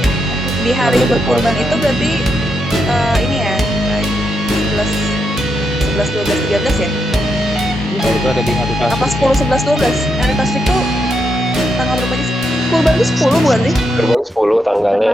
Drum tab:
CC |--------|--------|--------|x-------|
RD |xxxxxxxx|xxxxxxxx|xxxxxxxx|-xxxxxxx|
SD |--o---o-|--o---o-|--o---o-|--o---o-|
BD |o----o-o|o----o-o|o----o-o|o----o-o|